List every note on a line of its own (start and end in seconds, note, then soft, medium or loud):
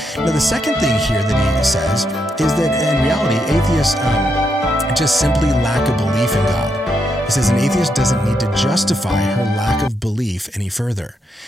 0.17 0.55 D2 medium
0.17 1.27 A3 medium
0.17 0.35 D4 medium
0.17 0.35 A4 medium
0.17 0.35 D5 medium
0.17 1.27 E5 loud
0.17 0.35 F5 medium
0.74 1.11 D2 medium
0.74 0.92 D4 soft
0.74 0.92 A4 soft
0.74 0.92 D5 medium
0.74 0.93 F5 medium
1.30 1.67 C2 medium
1.30 1.62 C4 medium
1.30 1.48 E4 medium
1.30 1.48 G4 medium
1.30 1.48 C5 medium
1.30 1.58 E5 medium
1.30 1.48 E5 medium
1.60 2.15 G3 medium
1.60 2.15 D5 medium
1.86 2.22 G2 medium
1.86 2.03 E4 medium
1.86 2.04 G4 medium
1.86 2.03 C5 medium
1.86 2.04 E5 medium
2.13 2.30 E4 soft
2.13 2.30 G4 soft
2.13 2.31 C5 medium
2.13 2.31 E5 medium
2.40 2.77 D2 medium
2.40 3.54 C4 medium
2.40 2.58 F#4 medium
2.40 2.58 A4 medium
2.40 2.58 C5 medium
2.40 2.59 D5 medium
2.40 3.47 E5 loud
2.96 3.32 D2 medium
2.96 3.13 F#4 medium
2.96 3.13 A4 medium
2.96 3.14 C5 medium
2.96 3.14 D5 medium
3.23 3.40 F#4 medium
3.23 3.40 A4 medium
3.23 3.40 C5 medium
3.23 3.41 D5 medium
3.48 3.87 G1 medium
3.48 3.67 D4 medium
3.48 3.67 G4 medium
3.48 3.67 B4 medium
3.48 3.67 D5 medium
3.48 3.80 D5 medium
3.53 3.84 B3 medium
3.81 4.68 D4 medium
3.81 4.64 G5 loud
4.05 4.43 G1 medium
4.05 4.23 D4 soft
4.05 4.24 G4 medium
4.05 4.24 B4 medium
4.05 4.24 D5 medium
4.34 4.51 D4 soft
4.34 4.52 G4 medium
4.34 4.52 B4 medium
4.34 4.52 D5 medium
4.61 5.00 A1 medium
4.61 4.80 E4 medium
4.61 4.80 A4 soft
4.61 4.80 C5 medium
4.61 4.80 E5 medium
4.61 4.93 E5 medium
4.66 4.97 C4 medium
4.94 5.23 B3 medium
4.94 5.21 D5 medium
5.18 5.57 C2 medium
5.18 5.50 C4 medium
5.18 5.36 E4 soft
5.18 5.37 A4 medium
5.18 5.37 C5 medium
5.18 5.37 E5 medium
5.18 5.49 E5 medium
5.50 5.81 C4 medium
5.50 5.75 E5 medium
5.75 6.12 D2 medium
5.75 5.93 F#4 medium
5.75 5.93 A4 medium
5.75 5.93 C5 medium
5.75 6.04 D5 medium
5.75 5.93 D5 medium
5.79 6.06 A3 medium
6.05 6.92 A3 medium
6.05 6.84 D5 medium
6.31 6.68 G#1 medium
6.31 6.49 F#4 medium
6.31 6.49 A4 medium
6.31 6.49 C5 medium
6.31 6.49 D5 medium
6.86 7.23 G1 medium
6.86 7.18 B3 medium
6.86 7.04 F4 medium
6.86 7.04 G4 medium
6.86 7.04 B4 medium
6.86 7.04 D5 medium
6.86 7.16 E5 medium
7.17 7.44 B3 medium
7.17 7.43 D5 medium
7.42 7.79 G2 medium
7.42 8.01 B3 medium
7.42 7.60 F4 soft
7.42 7.60 G4 medium
7.42 7.60 B4 medium
7.42 7.60 D5 medium
7.42 7.96 D5 medium
7.69 7.87 F4 medium
7.69 7.87 G4 medium
7.69 7.87 B4 medium
7.69 7.87 D5 medium
7.96 8.34 C2 medium
7.96 8.84 G3 medium
7.96 8.14 E4 medium
7.96 8.14 G4 medium
7.96 8.15 C5 medium
7.96 8.85 C5 medium
7.96 8.15 E5 medium
8.52 8.91 G2 medium
8.52 8.71 E4 medium
8.52 8.71 G4 medium
8.52 8.71 C5 medium
8.52 8.72 E5 medium
9.09 9.47 G2 medium
9.09 9.28 D4 medium
9.09 9.28 G4 medium
9.09 9.28 B4 medium
9.09 9.28 D5 medium
9.09 9.38 D5 medium
9.40 9.88 G5 medium
9.66 9.88 D2 medium
9.66 9.84 D4 medium
9.66 9.85 G4 medium
9.66 9.85 B4 medium
9.66 9.85 D5 medium